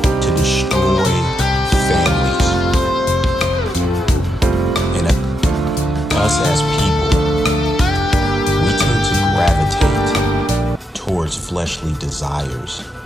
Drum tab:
HH |x-x-x-x-x-x-x-x-|x-x-x-x-x-x-x-x-|x-x-x-x-x-x-x-x-|x-x-x-x-x-x-x-x-|
SD |----r-------r---|----r-------r---|----r-------r---|----r-------r---|
BD |o---------o---o-|o--o----o-o---o-|o---------o---o-|o-------o-o-----|